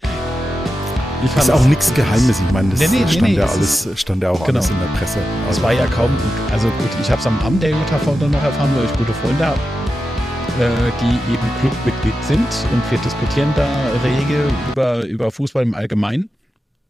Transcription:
<<
  \new Staff \with { instrumentName = "Overdriven electric guitar" } { \clef bass \time 4/4 \key a \lydian \tempo 4 = 98 <e, b, e>4 <g, d g>8 <e, b, e>4 <g, d g>8 <d a d'>8 <a, e a>8 | <e, b,>8 <e, b, e>8 <e, b,>8 <d a d'>8 r4. <d a d'>8 | <a, e a>4 <c g c'>8 <a, e a>4 <c g c'>8 <g d' g'>8 <d a d'>8 | <a, e>8 <a, e a>8 <a, e>8 <d a d'>4 <a, e a>8 <c g c'>8 <g, d g>8 |
<e, b, e b e' gis'>8 <e, b, e b e' gis'>8 <e, b, e b e' gis'>8 <e, b, e b e' gis'>8 <b, fis b dis' fis'>8 <b, fis b dis' fis'>8 <b, fis b dis' fis'>8 <b, fis b dis' fis'>8 | <a, e a cis' a'>8 <a, e a cis' a'>8 <a, e a cis' a'>8 <a, e a cis' a'>8 <a, e a cis' a'>8 <a, e a cis' a'>8 <a, e a cis' a'>8 <e, b, e gis b gis'>8 | }
  \new Staff \with { instrumentName = "Fingered electric bass" } { \clef bass \time 4/4 \key a \lydian e,,4 g,,8 e,,4 g,,8 d,8 a,,8 | e,,8 e,,8 e,,8 d,8 r4. d,8 | a,,4 c,8 a,,4 c,8 g,8 d,8 | a,,8 a,,8 a,,8 d,4 a,,8 c,8 g,,8 |
e,,8 e,,8 e,,8 e,,8 b,,8 b,,8 b,,8 b,,8 | a,,4 a,,4 cis,8 a,,8 dis,8 e,,8 | }
  \new DrumStaff \with { instrumentName = "Drums" } \drummode { \time 4/4 <hho bd>4 <hho sn>8 bd8 hho8 bd8 <hho sn>8 bd8 | <hho bd>4 <hho sn>8 bd8 hho4 <hho sn>8 <bd sn>8 | <hho bd>4 <hho sn>8 bd8 hho8 bd8 <hho sn>8 bd8 | <hho bd>4 <hho sn>8 bd8 hho8 bd8 <hho sn>8 <bd sn>8 |
<hho bd>8 <hho bd>8 <hho sn>8 <hho bd>8 <hho bd>8 hho8 <hho sn>8 <hho bd>8 | <hho bd>8 <hho bd>8 <hho sn>8 <hho bd>8 <hho bd>8 hho8 <hho sn>8 <hho bd>8 | }
>>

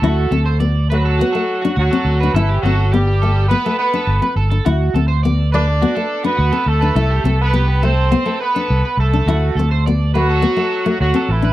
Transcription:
<<
  \new Staff \with { instrumentName = "Clean electric guitar" } { \time 4/4 \key d \mixolydian \tempo 4 = 104 fis'8 a'16 c''16 d''8 b'16 a'16 fis'16 a'8 fis'16 fis'16 a'8 b'16 | a'16 g'16 a'8 g'16 g'16 a'8 b'16 a'16 b'16 a'8 b'16 a'16 a'16 | fis'8 a'16 c''16 d''8 b'16 r16 fis'16 a'8 fis'16 fis'16 a'8 b'16 | a'16 g'16 a'8 g'16 g'16 a'8 c''16 a'16 b'16 a'8 b'16 a'16 a'16 |
fis'8 a'16 c''16 d''8 b'16 a'16 fis'16 a'8 r16 fis'16 a'8 b'16 | }
  \new Staff \with { instrumentName = "Horn section" } { \time 4/4 \key d \mixolydian <a a'>4 r8 <fis fis'>4. <fis fis'>4 | <e e'>8 <fis fis'>8 <g g'>4 <b b'>8 <b b'>4 r8 | r4. <d' d''>4~ <d' d''>16 <b b'>8. <a a'>8~ | <a a'>8. <b b'>8. <c' c''>4 <b b'>4 <a a'>8~ |
<a a'>4 r8 <fis fis'>4. <fis fis'>8 <e e'>8 | }
  \new Staff \with { instrumentName = "Nylon-string guitar" } { \time 4/4 \key d \mixolydian e'8 c'8 b8 a8 b16 a8 d'8 c'8 d'16 | e'8 c'8 b8 a8 b16 a8 d'8 c'8 d'16 | e'8 c'8 b8 a8 b16 a8 d'8 c'8 d'16 | e'8 c'8 b8 a8 b16 a8 d'8 r8 d'16 |
e'8 c'8 b8 a8 b16 a8 a8 c'8 d'16 | }
  \new Staff \with { instrumentName = "Fingered electric bass" } { \clef bass \time 4/4 \key d \mixolydian d,8 d,2 r8 d,16 r16 d,8 | g,,8 g,,2 r8 g,,16 r16 g,,8 | d,8 d,2 r8 d,16 r16 d,8 | c,8 c,2 r8 c,16 r16 c,8 |
d,8 d,2 r8 d,16 r16 a,,8 | }
>>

